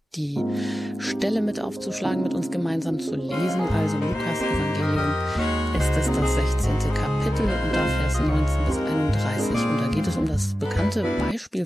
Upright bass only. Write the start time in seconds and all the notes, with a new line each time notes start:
3.69 G#2
4.11 A#2
4.39 muted upright bass stroke
4.53 G2
4.94 F2
5.35 D#2
5.76 C#2
6.19 C2
6.60 G#1
7.01 C#2
7.44 A#1
7.85 C2
8.26 C#2
8.67 F2
9.08 G#2
9.50 A#2
9.91 G#2
10.05 F2
10.20 D2
10.33 G2
10.75 F#2
11.17 D2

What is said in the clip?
die Stelle mit aufzuschlagen, mit uns gemeinsam zu lesen. Also im Lukas-Evangelium ist es das 16. Kapitel und da Vers 19 bis 31. Und da geht es um das bekannte Beispiel